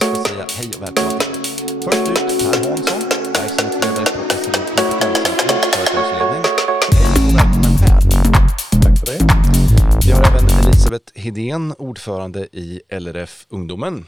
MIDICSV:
0, 0, Header, 1, 7, 480
1, 0, Start_track
1, 0, Key_signature, 3, "minor"
1, 0, Tempo, 476190
1, 1214, Time_signature, 4, 2, 24, 8
1, 10981, End_track
2, 0, Start_track
2, 0, Title_t, "Ambient pad"
2, 0, Program_c, 0, 92
2, 0, Note_on_c, 0, 61, 81
2, 0, Note_on_c, 0, 66, 73
2, 0, Note_on_c, 0, 69, 73
2, 0, Note_on_c, 0, 78, 89
2, 5974, Note_off_c, 0, 61, 0
2, 5974, Note_off_c, 0, 66, 0
2, 5974, Note_off_c, 0, 69, 0
2, 5974, Note_off_c, 0, 78, 0
2, 6974, Note_on_c, 0, 61, 82
2, 6974, Note_on_c, 0, 69, 75
2, 6974, Note_on_c, 0, 78, 93
2, 6975, Note_on_c, 0, 66, 75
2, 10803, Note_off_c, 0, 78, 0
2, 10981, Note_off_c, 0, 61, 0
2, 10981, Note_off_c, 0, 66, 0
2, 10981, Note_off_c, 0, 69, 0
2, 10981, End_track
3, 0, Start_track
3, 0, Title_t, "Synth stab"
3, 0, Program_c, 1, 62
3, 13, Note_on_c, 1, 57, 88
3, 13, Note_on_c, 1, 66, 81
3, 13, Note_on_c, 1, 73, 97
3, 223, Note_off_c, 1, 57, 0
3, 223, Note_off_c, 1, 66, 0
3, 223, Note_off_c, 1, 73, 0
3, 973, Note_on_c, 1, 57, 89
3, 973, Note_on_c, 1, 66, 79
3, 973, Note_on_c, 1, 73, 94
3, 1183, Note_off_c, 1, 57, 0
3, 1183, Note_off_c, 1, 66, 0
3, 1183, Note_off_c, 1, 73, 0
3, 1933, Note_on_c, 1, 57, 87
3, 1933, Note_on_c, 1, 66, 79
3, 1933, Note_on_c, 1, 73, 101
3, 2143, Note_off_c, 1, 57, 0
3, 2143, Note_off_c, 1, 66, 0
3, 2143, Note_off_c, 1, 73, 0
3, 3853, Note_on_c, 1, 66, 74
3, 3853, Note_on_c, 1, 73, 91
3, 3854, Note_on_c, 1, 57, 83
3, 4063, Note_off_c, 1, 57, 0
3, 4063, Note_off_c, 1, 66, 0
3, 4063, Note_off_c, 1, 73, 0
3, 4814, Note_on_c, 1, 57, 85
3, 4814, Note_on_c, 1, 66, 74
3, 4814, Note_on_c, 1, 73, 93
3, 5023, Note_off_c, 1, 57, 0
3, 5023, Note_off_c, 1, 66, 0
3, 5023, Note_off_c, 1, 73, 0
3, 5054, Note_on_c, 1, 57, 89
3, 5054, Note_on_c, 1, 66, 77
3, 5054, Note_on_c, 1, 73, 101
3, 5263, Note_off_c, 1, 57, 0
3, 5263, Note_off_c, 1, 66, 0
3, 5263, Note_off_c, 1, 73, 0
3, 5534, Note_on_c, 1, 57, 89
3, 5534, Note_on_c, 1, 66, 86
3, 5534, Note_on_c, 1, 73, 104
3, 5743, Note_off_c, 1, 57, 0
3, 5743, Note_off_c, 1, 66, 0
3, 5743, Note_off_c, 1, 73, 0
3, 6013, Note_on_c, 1, 57, 95
3, 6013, Note_on_c, 1, 66, 85
3, 6013, Note_on_c, 1, 73, 102
3, 6223, Note_off_c, 1, 57, 0
3, 6223, Note_off_c, 1, 66, 0
3, 6223, Note_off_c, 1, 73, 0
3, 6253, Note_on_c, 1, 57, 92
3, 6253, Note_on_c, 1, 66, 85
3, 6254, Note_on_c, 1, 73, 105
3, 6463, Note_off_c, 1, 57, 0
3, 6463, Note_off_c, 1, 66, 0
3, 6463, Note_off_c, 1, 73, 0
3, 6493, Note_on_c, 1, 57, 93
3, 6493, Note_on_c, 1, 66, 85
3, 6493, Note_on_c, 1, 73, 107
3, 6703, Note_off_c, 1, 57, 0
3, 6703, Note_off_c, 1, 66, 0
3, 6703, Note_off_c, 1, 73, 0
3, 6733, Note_on_c, 1, 66, 81
3, 6733, Note_on_c, 1, 73, 107
3, 6734, Note_on_c, 1, 57, 91
3, 6943, Note_off_c, 1, 57, 0
3, 6943, Note_off_c, 1, 66, 0
3, 6943, Note_off_c, 1, 73, 0
3, 10981, End_track
4, 0, Start_track
4, 0, Title_t, "FM bass"
4, 0, Program_c, 2, 39
4, 6973, Note_on_c, 2, 30, 99
4, 7197, Note_off_c, 2, 30, 0
4, 7832, Note_on_c, 2, 30, 88
4, 8050, Note_off_c, 2, 30, 0
4, 8072, Note_on_c, 2, 30, 97
4, 8290, Note_off_c, 2, 30, 0
4, 9752, Note_on_c, 2, 33, 90
4, 10077, Note_off_c, 2, 33, 0
4, 10094, Note_on_c, 2, 30, 101
4, 10450, Note_off_c, 2, 30, 0
4, 10472, Note_on_c, 2, 30, 99
4, 10798, Note_off_c, 2, 30, 0
4, 10814, Note_on_c, 2, 30, 102
4, 10981, Note_off_c, 2, 30, 0
4, 10981, End_track
5, 0, Start_track
5, 0, Title_t, "Wobble bass"
5, 0, Program_c, 3, 39
5, 7214, Note_on_c, 3, 33, 98
5, 7438, Note_off_c, 3, 33, 0
5, 7454, Note_on_c, 3, 30, 98
5, 7810, Note_off_c, 3, 30, 0
5, 8312, Note_on_c, 3, 30, 102
5, 8530, Note_off_c, 3, 30, 0
5, 8792, Note_on_c, 3, 28, 93
5, 9010, Note_off_c, 3, 28, 0
5, 9273, Note_on_c, 3, 33, 99
5, 9490, Note_off_c, 3, 33, 0
5, 9513, Note_on_c, 3, 30, 99
5, 9730, Note_off_c, 3, 30, 0
5, 10981, End_track
6, 0, Start_track
6, 0, Title_t, "Riser"
6, 0, Program_c, 4, 103
6, 0, Note_on_c, 4, 60, 76
6, 6014, Note_off_c, 4, 60, 0
6, 10981, End_track
7, 0, Start_track
7, 0, Title_t, "Drums"
7, 13, Note_on_c, 9, 38, 49
7, 13, Note_on_c, 9, 46, 103
7, 114, Note_off_c, 9, 38, 0
7, 114, Note_off_c, 9, 46, 0
7, 151, Note_on_c, 9, 42, 52
7, 252, Note_off_c, 9, 42, 0
7, 253, Note_on_c, 9, 38, 51
7, 253, Note_on_c, 9, 42, 63
7, 354, Note_off_c, 9, 38, 0
7, 354, Note_off_c, 9, 42, 0
7, 493, Note_on_c, 9, 46, 99
7, 593, Note_off_c, 9, 46, 0
7, 631, Note_on_c, 9, 42, 54
7, 732, Note_off_c, 9, 42, 0
7, 733, Note_on_c, 9, 42, 64
7, 834, Note_off_c, 9, 42, 0
7, 872, Note_on_c, 9, 42, 37
7, 973, Note_off_c, 9, 42, 0
7, 974, Note_on_c, 9, 38, 53
7, 974, Note_on_c, 9, 46, 101
7, 1074, Note_off_c, 9, 38, 0
7, 1074, Note_off_c, 9, 46, 0
7, 1112, Note_on_c, 9, 42, 55
7, 1213, Note_off_c, 9, 42, 0
7, 1214, Note_on_c, 9, 38, 59
7, 1214, Note_on_c, 9, 42, 65
7, 1314, Note_off_c, 9, 38, 0
7, 1314, Note_off_c, 9, 42, 0
7, 1352, Note_on_c, 9, 42, 36
7, 1453, Note_off_c, 9, 42, 0
7, 1454, Note_on_c, 9, 46, 106
7, 1554, Note_off_c, 9, 46, 0
7, 1592, Note_on_c, 9, 42, 53
7, 1693, Note_off_c, 9, 42, 0
7, 1693, Note_on_c, 9, 42, 68
7, 1794, Note_off_c, 9, 42, 0
7, 1832, Note_on_c, 9, 42, 35
7, 1933, Note_off_c, 9, 42, 0
7, 1933, Note_on_c, 9, 38, 64
7, 1933, Note_on_c, 9, 46, 112
7, 2034, Note_off_c, 9, 38, 0
7, 2034, Note_off_c, 9, 46, 0
7, 2072, Note_on_c, 9, 42, 53
7, 2173, Note_off_c, 9, 42, 0
7, 2174, Note_on_c, 9, 38, 66
7, 2174, Note_on_c, 9, 42, 64
7, 2274, Note_off_c, 9, 38, 0
7, 2274, Note_off_c, 9, 42, 0
7, 2312, Note_on_c, 9, 46, 59
7, 2413, Note_off_c, 9, 46, 0
7, 2413, Note_on_c, 9, 46, 108
7, 2514, Note_off_c, 9, 46, 0
7, 2552, Note_on_c, 9, 38, 62
7, 2552, Note_on_c, 9, 42, 51
7, 2653, Note_off_c, 9, 38, 0
7, 2653, Note_off_c, 9, 42, 0
7, 2653, Note_on_c, 9, 42, 63
7, 2754, Note_off_c, 9, 42, 0
7, 2792, Note_on_c, 9, 42, 37
7, 2893, Note_off_c, 9, 42, 0
7, 2893, Note_on_c, 9, 38, 74
7, 2893, Note_on_c, 9, 46, 111
7, 2994, Note_off_c, 9, 38, 0
7, 2994, Note_off_c, 9, 46, 0
7, 3032, Note_on_c, 9, 42, 55
7, 3133, Note_off_c, 9, 42, 0
7, 3133, Note_on_c, 9, 38, 71
7, 3133, Note_on_c, 9, 42, 64
7, 3234, Note_off_c, 9, 38, 0
7, 3234, Note_off_c, 9, 42, 0
7, 3272, Note_on_c, 9, 42, 35
7, 3373, Note_off_c, 9, 42, 0
7, 3373, Note_on_c, 9, 38, 73
7, 3373, Note_on_c, 9, 46, 102
7, 3474, Note_off_c, 9, 38, 0
7, 3474, Note_off_c, 9, 46, 0
7, 3512, Note_on_c, 9, 42, 51
7, 3613, Note_off_c, 9, 42, 0
7, 3613, Note_on_c, 9, 38, 78
7, 3613, Note_on_c, 9, 42, 63
7, 3714, Note_off_c, 9, 38, 0
7, 3714, Note_off_c, 9, 42, 0
7, 3752, Note_on_c, 9, 42, 35
7, 3853, Note_off_c, 9, 42, 0
7, 3854, Note_on_c, 9, 38, 81
7, 3854, Note_on_c, 9, 46, 109
7, 3955, Note_off_c, 9, 38, 0
7, 3955, Note_off_c, 9, 46, 0
7, 3993, Note_on_c, 9, 42, 52
7, 4093, Note_off_c, 9, 42, 0
7, 4094, Note_on_c, 9, 38, 82
7, 4094, Note_on_c, 9, 42, 65
7, 4195, Note_off_c, 9, 38, 0
7, 4195, Note_off_c, 9, 42, 0
7, 4334, Note_on_c, 9, 38, 80
7, 4334, Note_on_c, 9, 46, 106
7, 4435, Note_off_c, 9, 38, 0
7, 4435, Note_off_c, 9, 46, 0
7, 4472, Note_on_c, 9, 42, 51
7, 4573, Note_off_c, 9, 42, 0
7, 4574, Note_on_c, 9, 38, 83
7, 4574, Note_on_c, 9, 42, 62
7, 4674, Note_off_c, 9, 38, 0
7, 4674, Note_off_c, 9, 42, 0
7, 4712, Note_on_c, 9, 42, 34
7, 4813, Note_off_c, 9, 42, 0
7, 4814, Note_on_c, 9, 38, 92
7, 4814, Note_on_c, 9, 46, 117
7, 4914, Note_off_c, 9, 38, 0
7, 4914, Note_off_c, 9, 46, 0
7, 4952, Note_on_c, 9, 42, 53
7, 5053, Note_off_c, 9, 42, 0
7, 5054, Note_on_c, 9, 38, 90
7, 5054, Note_on_c, 9, 42, 63
7, 5155, Note_off_c, 9, 38, 0
7, 5155, Note_off_c, 9, 42, 0
7, 5192, Note_on_c, 9, 38, 85
7, 5192, Note_on_c, 9, 42, 34
7, 5293, Note_off_c, 9, 38, 0
7, 5293, Note_off_c, 9, 42, 0
7, 5294, Note_on_c, 9, 38, 90
7, 5294, Note_on_c, 9, 46, 104
7, 5394, Note_off_c, 9, 38, 0
7, 5394, Note_off_c, 9, 46, 0
7, 5432, Note_on_c, 9, 38, 82
7, 5432, Note_on_c, 9, 42, 49
7, 5533, Note_off_c, 9, 38, 0
7, 5533, Note_off_c, 9, 42, 0
7, 5534, Note_on_c, 9, 38, 98
7, 5534, Note_on_c, 9, 42, 62
7, 5634, Note_off_c, 9, 38, 0
7, 5634, Note_off_c, 9, 42, 0
7, 5672, Note_on_c, 9, 38, 87
7, 5672, Note_on_c, 9, 42, 34
7, 5773, Note_off_c, 9, 38, 0
7, 5773, Note_off_c, 9, 42, 0
7, 5773, Note_on_c, 9, 38, 99
7, 5773, Note_on_c, 9, 46, 114
7, 5874, Note_off_c, 9, 38, 0
7, 5874, Note_off_c, 9, 46, 0
7, 5912, Note_on_c, 9, 38, 93
7, 5912, Note_on_c, 9, 42, 53
7, 6012, Note_off_c, 9, 38, 0
7, 6012, Note_off_c, 9, 42, 0
7, 6493, Note_on_c, 9, 38, 63
7, 6594, Note_off_c, 9, 38, 0
7, 6631, Note_on_c, 9, 38, 65
7, 6732, Note_off_c, 9, 38, 0
7, 6871, Note_on_c, 9, 38, 86
7, 6972, Note_off_c, 9, 38, 0
7, 6973, Note_on_c, 9, 42, 86
7, 6973, Note_on_c, 9, 49, 105
7, 6974, Note_on_c, 9, 36, 114
7, 6979, Note_on_c, 9, 82, 44
7, 7074, Note_off_c, 9, 36, 0
7, 7074, Note_off_c, 9, 42, 0
7, 7074, Note_off_c, 9, 49, 0
7, 7080, Note_off_c, 9, 82, 0
7, 7112, Note_on_c, 9, 42, 53
7, 7117, Note_on_c, 9, 82, 32
7, 7212, Note_off_c, 9, 42, 0
7, 7213, Note_on_c, 9, 46, 97
7, 7218, Note_off_c, 9, 82, 0
7, 7219, Note_on_c, 9, 82, 72
7, 7314, Note_off_c, 9, 46, 0
7, 7319, Note_off_c, 9, 82, 0
7, 7352, Note_on_c, 9, 42, 37
7, 7357, Note_on_c, 9, 82, 35
7, 7453, Note_off_c, 9, 42, 0
7, 7453, Note_on_c, 9, 42, 88
7, 7454, Note_on_c, 9, 36, 119
7, 7455, Note_on_c, 9, 39, 124
7, 7458, Note_off_c, 9, 82, 0
7, 7459, Note_on_c, 9, 82, 46
7, 7554, Note_off_c, 9, 36, 0
7, 7554, Note_off_c, 9, 42, 0
7, 7556, Note_off_c, 9, 39, 0
7, 7560, Note_off_c, 9, 82, 0
7, 7592, Note_on_c, 9, 42, 39
7, 7597, Note_on_c, 9, 82, 30
7, 7692, Note_off_c, 9, 42, 0
7, 7693, Note_on_c, 9, 46, 111
7, 7698, Note_off_c, 9, 82, 0
7, 7699, Note_on_c, 9, 82, 84
7, 7794, Note_off_c, 9, 46, 0
7, 7800, Note_off_c, 9, 82, 0
7, 7837, Note_on_c, 9, 82, 35
7, 7933, Note_on_c, 9, 42, 88
7, 7934, Note_on_c, 9, 36, 117
7, 7938, Note_off_c, 9, 82, 0
7, 7939, Note_on_c, 9, 82, 44
7, 8034, Note_off_c, 9, 36, 0
7, 8034, Note_off_c, 9, 42, 0
7, 8040, Note_off_c, 9, 82, 0
7, 8072, Note_on_c, 9, 42, 37
7, 8077, Note_on_c, 9, 82, 30
7, 8173, Note_off_c, 9, 42, 0
7, 8173, Note_on_c, 9, 46, 106
7, 8178, Note_off_c, 9, 82, 0
7, 8179, Note_on_c, 9, 82, 78
7, 8274, Note_off_c, 9, 46, 0
7, 8280, Note_off_c, 9, 82, 0
7, 8312, Note_on_c, 9, 42, 39
7, 8317, Note_on_c, 9, 82, 33
7, 8413, Note_off_c, 9, 42, 0
7, 8414, Note_on_c, 9, 36, 119
7, 8414, Note_on_c, 9, 42, 80
7, 8415, Note_on_c, 9, 39, 122
7, 8418, Note_off_c, 9, 82, 0
7, 8419, Note_on_c, 9, 82, 43
7, 8514, Note_off_c, 9, 36, 0
7, 8514, Note_off_c, 9, 42, 0
7, 8516, Note_off_c, 9, 39, 0
7, 8520, Note_off_c, 9, 82, 0
7, 8552, Note_on_c, 9, 42, 38
7, 8558, Note_on_c, 9, 82, 32
7, 8653, Note_off_c, 9, 42, 0
7, 8654, Note_on_c, 9, 46, 107
7, 8659, Note_off_c, 9, 82, 0
7, 8659, Note_on_c, 9, 82, 78
7, 8755, Note_off_c, 9, 46, 0
7, 8760, Note_off_c, 9, 82, 0
7, 8793, Note_on_c, 9, 42, 57
7, 8798, Note_on_c, 9, 82, 33
7, 8893, Note_off_c, 9, 42, 0
7, 8894, Note_on_c, 9, 36, 126
7, 8894, Note_on_c, 9, 42, 83
7, 8899, Note_off_c, 9, 82, 0
7, 8900, Note_on_c, 9, 82, 45
7, 8994, Note_off_c, 9, 36, 0
7, 8995, Note_off_c, 9, 42, 0
7, 9001, Note_off_c, 9, 82, 0
7, 9032, Note_on_c, 9, 42, 55
7, 9038, Note_on_c, 9, 82, 29
7, 9133, Note_off_c, 9, 42, 0
7, 9134, Note_on_c, 9, 46, 107
7, 9139, Note_off_c, 9, 82, 0
7, 9139, Note_on_c, 9, 82, 76
7, 9235, Note_off_c, 9, 46, 0
7, 9240, Note_off_c, 9, 82, 0
7, 9272, Note_on_c, 9, 42, 39
7, 9278, Note_on_c, 9, 82, 32
7, 9373, Note_off_c, 9, 42, 0
7, 9374, Note_on_c, 9, 36, 121
7, 9374, Note_on_c, 9, 42, 82
7, 9376, Note_on_c, 9, 39, 127
7, 9379, Note_off_c, 9, 82, 0
7, 9379, Note_on_c, 9, 82, 44
7, 9475, Note_off_c, 9, 36, 0
7, 9475, Note_off_c, 9, 42, 0
7, 9476, Note_off_c, 9, 39, 0
7, 9480, Note_off_c, 9, 82, 0
7, 9513, Note_on_c, 9, 42, 37
7, 9518, Note_on_c, 9, 82, 31
7, 9613, Note_off_c, 9, 42, 0
7, 9614, Note_on_c, 9, 46, 110
7, 9619, Note_off_c, 9, 82, 0
7, 9620, Note_on_c, 9, 82, 80
7, 9715, Note_off_c, 9, 46, 0
7, 9721, Note_off_c, 9, 82, 0
7, 9758, Note_on_c, 9, 82, 33
7, 9854, Note_on_c, 9, 36, 121
7, 9854, Note_on_c, 9, 42, 83
7, 9859, Note_off_c, 9, 82, 0
7, 9860, Note_on_c, 9, 82, 45
7, 9955, Note_off_c, 9, 36, 0
7, 9955, Note_off_c, 9, 42, 0
7, 9961, Note_off_c, 9, 82, 0
7, 9992, Note_on_c, 9, 42, 37
7, 9998, Note_on_c, 9, 82, 30
7, 10093, Note_off_c, 9, 42, 0
7, 10094, Note_on_c, 9, 46, 108
7, 10099, Note_off_c, 9, 82, 0
7, 10100, Note_on_c, 9, 82, 76
7, 10195, Note_off_c, 9, 46, 0
7, 10200, Note_off_c, 9, 82, 0
7, 10232, Note_on_c, 9, 42, 37
7, 10238, Note_on_c, 9, 82, 31
7, 10333, Note_off_c, 9, 42, 0
7, 10334, Note_on_c, 9, 36, 127
7, 10334, Note_on_c, 9, 42, 80
7, 10335, Note_on_c, 9, 39, 126
7, 10339, Note_off_c, 9, 82, 0
7, 10339, Note_on_c, 9, 82, 43
7, 10434, Note_off_c, 9, 36, 0
7, 10434, Note_off_c, 9, 42, 0
7, 10436, Note_off_c, 9, 39, 0
7, 10440, Note_off_c, 9, 82, 0
7, 10472, Note_on_c, 9, 42, 38
7, 10478, Note_on_c, 9, 82, 33
7, 10573, Note_off_c, 9, 42, 0
7, 10574, Note_on_c, 9, 46, 117
7, 10578, Note_off_c, 9, 82, 0
7, 10579, Note_on_c, 9, 82, 75
7, 10674, Note_off_c, 9, 46, 0
7, 10680, Note_off_c, 9, 82, 0
7, 10712, Note_on_c, 9, 42, 57
7, 10718, Note_on_c, 9, 82, 32
7, 10813, Note_off_c, 9, 42, 0
7, 10814, Note_on_c, 9, 36, 127
7, 10814, Note_on_c, 9, 42, 76
7, 10819, Note_off_c, 9, 82, 0
7, 10819, Note_on_c, 9, 82, 44
7, 10914, Note_off_c, 9, 36, 0
7, 10914, Note_off_c, 9, 42, 0
7, 10920, Note_off_c, 9, 82, 0
7, 10981, End_track
0, 0, End_of_file